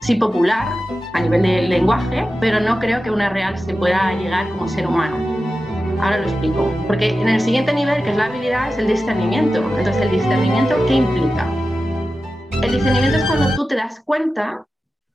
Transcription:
<<
  \new Staff \with { instrumentName = "Violin section" } { \time 2/4 \key e \minor \tempo 4 = 107 fis''8 a''8 b''8. a''16 | fis''8 g''8 a''8 fis''8 | e''4 r4 | r8 b''4 b''8 |
b''8 b''4 b''8 | r8 b''8 b''8 b''8 | r8 b''8 c'''8 b''8 | b''8 b''8 c'''8 c'''8 |
b''8 b''8 b''8 b''8 | c'''4 b''4 | b''4. r8 | e'''16 fis'''16 g'''8 a'''16 g'''16 fis'''16 g'''16 | }
  \new Staff \with { instrumentName = "Violin section" } { \time 2/4 \key e \minor << { r8 dis''8 r8 e''8 | fis''4 fis''4 | e''4. r8 | r8 b''4 b''8 |
a''8 a''4 a''8 | r8 g''8 g''8 g''8 | r8 b''4 b''8 | b''8 b''8 a''8 a''8 |
fis''8 fis''8 g''8 g''8 | fis''4 fis''4 | g''4 g''8 a''8 | e''16 fis''16 g''8 a''16 g''16 fis''16 g''16 | } \\ { r8 b'8 r8 b'8 | a'8 g'8 fis'4 | g'4. r8 | r8 g''4 g''8 |
fis''8 fis''4 fis''8 | r8 g''8 e''8 e''8 | r8 fis''4 fis''8 | e''8 e''8 e''8 e''8 |
dis''8 dis''8 e''8 e''8 | fis''8 e''8 dis''4 | e''4 r4 | r2 | } >> }
  \new Staff \with { instrumentName = "Cello section" } { \time 2/4 \key e \minor a,4 g,4 | a,4 b,4 | e,4. r8 | e'16 fis'16 g'16 b'16 a'8. g'16 |
fis'2 | e'16 fis'16 g'16 b'16 a'8 g'16 e'16 | dis'4. r8 | g'8 b'16 d''16 c''16 b'16 g'16 a'16 |
fis'16 g'16 a'8 b'16 c''16 b'16 a'16 | fis'16 a'16 g'16 b'16 a'16 g'16 fis'16 dis'16 | e'4 r4 | e,16 fis,16 g,8 a,16 g,16 fis,16 g,16 | }
  \new Staff \with { instrumentName = "Viola section" } { \time 2/4 \key e \minor << { r8 fis'8 r8 g'8 | fis'8 e'8 dis'4 | e'4. r8 | g2 |
a8 b8 a4 | g4 e4 | fis4. r8 | r4 a4~ |
a2 | c'4 fis4 | g4. r8 | g'4 a'4 | } \\ { r8 b8 r8 b8 | c'4 b4 | b4. r8 | r2 |
r2 | r2 | r2 | r2 |
r2 | r2 | r2 | r2 | } >> }
  \new Staff \with { instrumentName = "Double bass section" } { \clef bass \time 2/4 \key e \minor a,,4 g,,4 | a,,4 b,,4 | e,,4. r8 | e,4 e,4 |
dis,4 dis,4 | e,4 c,4 | b,,4 b,,4 | g,,4 a,,4 |
a,,4 g,,4 | a,,4 b,,4 | e,4. r8 | e,,16 r16 g,,8 a,,16 r16 fis,,16 r16 | }
>>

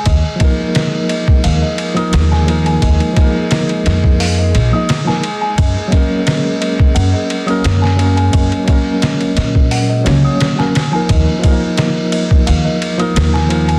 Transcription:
<<
  \new Staff \with { instrumentName = "Music box" } { \time 4/4 \key ees \minor \tempo 4 = 87 ees''16 r16 ees''16 r16 ees''8 ees''8 f''16 ees''16 r16 ees'''16 r16 aes''16 r16 aes''16 | ees''16 r16 ees''16 r16 ees''8 ees''8 f''16 ees''16 r16 ees'''16 r16 aes''16 r16 aes''16 | ees''16 r16 ees''16 r16 ees''8 ees''8 ges''16 ees''16 r16 ees'''16 r16 aes''16 r16 aes''16 | ees''16 r16 ees''16 r16 ees''8 ees''8 ges''16 ees''16 r16 ees'''16 r16 aes''16 r16 aes''16 |
ees''16 r16 ees''16 r16 ees''8 ees''8 f''16 ees''16 r16 ees'''16 r16 aes''16 r16 aes''16 | }
  \new Staff \with { instrumentName = "Synth drone" } { \time 4/4 \key ees \minor <aes aes'>1~ | <aes aes'>1~ | <aes aes'>1~ | <aes aes'>1~ |
<aes aes'>1 | }
  \new Staff \with { instrumentName = "Tine electric piano" } { \time 4/4 \key ees \minor r8 <f bes ees' bes'>2~ <f bes ees' bes'>16 <f bes ees' bes'>8. <f bes ees' bes'>8~ | <f bes ees' bes'>8 <f bes ees' bes'>2 r16 <f bes ees' ees''>16 r16 <f bes ees' bes'>16 r8 | r8 <ges bes des' bes'>2~ <ges bes des' bes'>16 <ges bes des' bes'>8. <ges bes des' bes'>8~ | <ges bes des' bes'>8 <ges bes des' bes'>2 <ges bes des' des''>8. <ges bes des' bes'>16 r16 <f bes ees' bes'>16~ |
<f bes ees' bes'>8 <f bes ees' bes'>2~ <f bes ees' bes'>16 <f bes ees' bes'>8. <f bes ees' bes'>8 | }
  \new Staff \with { instrumentName = "Upright bass" } { \clef bass \time 4/4 \key ees \minor ees,8 r4. ees,8 r8 ees,4 | ees,8 r4 f,4 bes,,8 r4 | ges,8 r4. ges,8 r8 ges,4 | ges,8 r4 bes,4 des,8 r4 |
ees,8 r4. ees,8 r8 ees,4 | }
  \new DrumStaff \with { instrumentName = "Drums" } \drummode { \time 4/4 <bd cymr>8 <bd cymr>8 <cymr sn>8 cymr16 bd16 cymr8 cymr16 cymr16 <cymr sn>16 sn16 cymr16 cymr16 | <bd cymr>16 cymr16 <bd cymr>8 <cymr sn>16 cymr16 <cymr sn>16 bd16 hho8 cymr8 <cymr sn>16 sn16 cymr8 | <bd cymr>8 <bd cymr>8 <cymr sn>8 cymr16 bd16 cymr8 cymr16 cymr16 <cymr sn>16 sn16 cymr16 cymr16 | <bd cymr>16 cymr16 <bd cymr>8 <cymr sn>16 cymr16 <cymr sn>16 bd16 hho8 <cymr sn>8 <cymr sn>16 sn16 <cymr sn>8 |
<bd cymr>8 <bd cymr>8 <cymr sn>8 cymr16 bd16 cymr8 cymr16 cymr16 <cymr sn>16 sn16 cymr16 cymr16 | }
>>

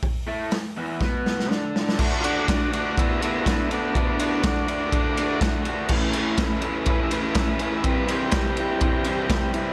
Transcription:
<<
  \new Staff \with { instrumentName = "Transistor combo organ" } { \time 4/4 \key d \lydian \tempo 4 = 123 r1 | r8 <d' f' fis'>8 <d' fis'>8 <d' fis'>8 <b e'>8 <b e'>8 <b e'>8 <b d'>8 | <b d'>8 <b d'>8 <cis' d'>2 r4 | r2 b'16 e''16 b'16 b'16 e''16 b'16 b'16 e''16 |
b'8 g'2. r8 | }
  \new Staff \with { instrumentName = "Overdriven electric guitar" } { \time 4/4 \key d \lydian r8 <a, a>8 r8 <e, e>8 <b, b>4 <d d'>4 | <d a d' fis'>8 <d a d' fis'>8 <d a d' fis'>8 <d a d' fis'>8 <d a d' fis'>8 <d a d' fis'>8 <d a d' fis'>8 <d a d' fis'>8 | <d a d' fis'>8 <d a d' fis'>8 <d a d' fis'>8 <d a d' fis'>8 <d a d' fis'>8 <d a d' fis'>8 <d a d' fis'>8 <d a d' fis'>8 | <a, e a cis' e'>8 <a, e a cis' e'>8 <a, e a cis' e'>8 <a, e a cis' e'>8 <a, e a cis' e'>8 <a, e a cis' e'>8 <a, e a cis' e'>8 <a, e a cis' e'>8 |
<c e g c' e'>8 <c e g c' e'>8 <c e g c' e'>8 <c e g c' e'>8 <c e g c' e'>8 <c e g c' e'>8 <c e g c' e'>8 <c e g c' e'>8 | }
  \new DrumStaff \with { instrumentName = "Drums" } \drummode { \time 4/4 <hho bd>4 <hho sn>4 <bd sn>8 sn16 sn16 sn8 sn16 sn16 | <cymc bd>8 cymr8 <bd cymr sn>8 cymr8 <bd cymr>8 cymr8 <bd cymr sn>8 cymr8 | <bd cymr>8 cymr8 <bd cymr sn>8 cymr8 <bd cymr>8 cymr8 <bd cymr sn>8 cymr8 | <cymc bd>8 cymr8 <bd cymr sn>8 cymr8 <bd cymr>8 cymr8 <bd cymr sn>8 cymr8 |
<bd cymr>8 cymr8 <bd cymr sn>8 cymr8 <bd cymr>8 cymr8 <bd cymr sn>8 cymr8 | }
>>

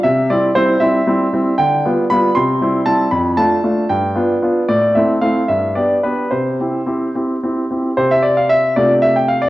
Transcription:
\new Staff \with { instrumentName = "Grand piano" } { \time 6/8 \key c \major \tempo 4. = 77 << { e''8 d''8 c''8 e''4. | g''4 b''8 c'''4 a''8 | b''8 a''4 g''4. | d''8 e''8 f''8 e''8 d''8 b'8 |
c''4. r4. | c''16 e''16 d''16 f''16 e''8 d''8 e''16 g''16 f''16 d''16 | } \\ { c8 <g c' e'>8 <g c' e'>8 <g c' e'>8 <g c' e'>8 <g c' e'>8 | d8 <g b f'>8 <g b f'>8 c8 <g c' e'>8 <g c' e'>8 | f,8 <a d' f'>8 <a d' f'>8 g,8 <b d' f'>8 <b d' f'>8 | a,8 <a c' e'>8 <a c' e'>8 g,8 <b d' g'>8 <b d' g'>8 |
c8 <c' e' g'>8 <c' e' g'>8 <c' e' g'>8 <c' e' g'>8 <c' e' g'>8 | <c c' g'>4. <c a d' f'>4. | } >> }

